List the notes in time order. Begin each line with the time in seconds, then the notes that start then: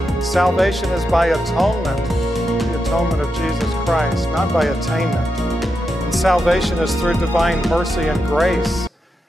Already playing: G#4 C#5
0.08 A#1 C#3 G#4 F5 A#5, kick, closed hi-hat
0.21 closed hi-hat
0.34 F2 F3, open hi-hat
0.46 F2 G#3 A#4, closed hi-hat
0.59 A#1 F3, kick, snare, closed hi-hat
0.72 snare, open hi-hat
0.84 A#1 C#3 A#4, open hi-hat
0.97 A#1 F3, closed hi-hat
1.09 A#1 C#3, kick, closed hi-hat
1.22 A#4, closed hi-hat
1.34 A#1 F3, open hi-hat
1.47 A#1 G#3, closed hi-hat
1.59 A#1 F3 B4, kick, snare, closed hi-hat
1.72 closed hi-hat
1.85 A#1 C#3 C#5, open hi-hat, high tom
1.97 A#1 F3, closed hi-hat, mid tom
2.10 A#1 A#2 C#3 A#3 C#4 F4 A#4 C#5 F5 C#6, kick, closed hi-hat, crash
2.23 closed hi-hat
2.35 A#1 F3, open hi-hat
2.48 A#1 A#2 A#3 C#4 F4 A#4, closed hi-hat
2.60 A#1 F3, kick, snare, clap, closed hi-hat
2.73 closed hi-hat
2.86 G#1 C#3 C#5, open hi-hat
2.98 A#1 F3, closed hi-hat
3.11 A#1 C#3, kick, closed hi-hat
3.23 A#4, closed hi-hat
3.36 A#1 F3, open hi-hat
3.49 A#1 A#3, closed hi-hat
3.61 A#1 F3 G#4, kick, snare, clap, closed hi-hat
3.74 closed hi-hat
3.87 A#1 C#3 A#4, open hi-hat
3.99 A#1 F3, closed hi-hat
4.12 F2 A#2 C#3 A#3 C#4 F4 A#4 C#5, kick, closed hi-hat
4.24 closed hi-hat
4.37 F2 F3, open hi-hat
4.50 F2 A#2 A#3 C#4 F4 A#4 D#5, closed hi-hat
4.62 A#1 F3, kick, snare, clap, closed hi-hat
4.75 snare, closed hi-hat
4.87 A#1 C#3 F5, open hi-hat
5.00 A#1 F3, closed hi-hat
5.13 A#1 C#3, kick, closed hi-hat
5.25 D#5, closed hi-hat
5.38 A#1 A#2 F3 A#3 C#4 F4 A#4, open hi-hat
5.50 A#1 A#3, closed hi-hat
5.63 A#1 F3 B4, kick, snare, clap, closed hi-hat
5.75 closed hi-hat
5.88 A#1 C#3 C#5, open hi-hat
6.00 A#1 F3, closed hi-hat
6.13 D#1 D#3 F#3 A#3 D#4 F#4 F5 D#6, kick, closed hi-hat
6.26 closed hi-hat
6.38 D#1 F3, open hi-hat
6.51 D#1 F#3 A#3 D#4 F4 G#4, closed hi-hat
6.64 D#1 F3, kick, snare, clap, closed hi-hat
6.77 closed hi-hat
6.89 C#2 D#3 A#4, open hi-hat
7.01 D#1 F3, closed hi-hat
7.14 D#1 D#3, kick, closed hi-hat
7.27 G#4, closed hi-hat
7.39 D#1 F3, open hi-hat
7.52 D#1 F#3, closed hi-hat
7.65 D#1 F3 F4, kick, snare, clap, closed hi-hat
7.77 closed hi-hat
7.90 D#1 D#3 F#4, open hi-hat
8.02 D#1 F3, closed hi-hat
8.15 A#1 D#3 F#3 A#3 D#4 F4 A#4 C#6, kick, closed hi-hat
8.28 closed hi-hat
8.40 A#1 F3, open hi-hat
8.53 A#1 F#3 A#3 D#4 F4 A#4, closed hi-hat
8.65 D#1 F3, kick, snare, clap, closed hi-hat
8.78 snare, closed hi-hat